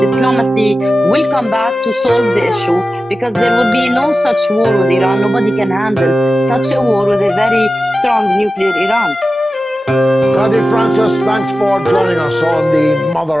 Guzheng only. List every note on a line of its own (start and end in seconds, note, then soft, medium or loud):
0.00 1.44 C3 medium
0.00 1.11 G3 soft
0.12 1.45 C4 medium
2.08 4.01 A#2 soft
3.35 5.31 F3 medium
4.64 5.95 C3 medium
5.96 7.94 C3 soft
9.87 11.86 C3 medium
10.22 11.54 G3 soft
10.53 11.87 C4 soft
11.85 13.13 A#2 medium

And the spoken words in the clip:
diplomacy will come back to solve the issue because there would be no such war with Iran. Nobody can handle such a war with a very strong nuclear Iran. Ghadi Francis, thanks for joining us on the mother